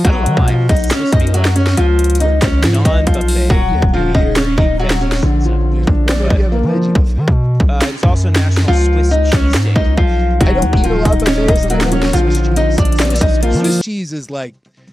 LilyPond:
<<
  \new Staff \with { instrumentName = "Nylon-string guitar" } { \time 4/4 \key ees \minor \tempo 4 = 139 <fis fis'>4 <f f'>8 <dis' dis''>8 <des' des''>8 <dis' dis''>8 <fis fis'>8 <des' des''>8 | <f f'>4 <ees' ees''>8 <des' des''>8 r8 <ees' ees''>8 <f f'>4 | <ges ges'>4 <f f'>8 <ees' ees''>8 <des' des''>8 <ees' ees''>8 <ges ges'>8 <des' des''>8 | r1 |
r1 | <f f'>4 <ees' ees''>8 <des' des''>8 r8 <ees' ees''>8 <f f'>4 | <ges ges'>4 <f f'>8 <ees' ees''>8 <des' des''>8 <ees' ees''>8 <ges ges'>8 <des' des''>8 | <f f'>4 <ees' ees''>8 <d' d''>8 r8 <ees' ees''>8 <f f'>4 | }
  \new Staff \with { instrumentName = "Grand piano" } { \clef bass \time 4/4 \key ees \minor r1 | r1 | r1 | d8 f4 d'8 d''4 bes8 f8 |
r1 | r1 | ees8 ges4 ees'8 ees''4 bes8 ges8 | d8 f4 d'8 d''4 bes8 f8 | }
  \new Staff \with { instrumentName = "808-style bass" } { \clef bass \time 4/4 \key ees \minor b,,8 dis16 b,8. b,,8 r8 fis,4. | des,4. des,8 aes,8 des,8 ces,4 | ees,,8 ees,16 ees,,8. ees,,4 ees,,4. | bes,,4. bes,,4 bes,,8. f8. |
b,,8 dis16 b,8. b,,8 r8 fis,4. | des,4. des,8 aes,8 des,8 ces,4 | ees,,8 ees,16 ees,,8. ees,,4 ees,,4. | bes,,4. bes,,4 bes,,8. f8. | }
  \new DrumStaff \with { instrumentName = "Drums" } \drummode { \time 4/4 <hh bd>8 hh16 bd16 \tuplet 3/2 { hh16 r16 r16 <hh bd>16 hh16 hh16 <hc hh sn>16 r16 r16 <hh bd>16 hh16 hh16 } hh16 <hc sn>16 hh16 sn16 | hh8 hh32 hh32 hh32 hh32 hh8 <hc hh bd sn>8 <hc hh sn>16 hh16 <hh bd>8 \tuplet 3/2 { <hh bd>16 hh16 hh16 hho16 r16 r16 } | bd8. bd16 r8 bd8 <hc sn>8 bd8 r16 <hc sn>8 sn16 | r4 r8 bd8 <hc sn>8 bd8 r4 |
bd8. bd16 r8 bd8 <hc sn>8 bd8 r16 <hc sn>8 sn16 | r4 r8 <hc bd sn>8 <hc sn>8 bd8 bd4 | <hh bd>8 hh16 bd16 \tuplet 3/2 { hh16 r16 r16 <hh bd>16 hh16 hh16 <hc hh sn>16 r16 r16 <hh bd>16 hh16 hh16 } hh16 <hc sn>16 hh16 sn16 | hh8 hh8 \tuplet 3/2 { hh16 r16 r16 <hh bd>16 hh16 hh16 } <hc hh sn>32 hh32 hh32 hh32 <hh bd>8 hh8 hho8 | }
>>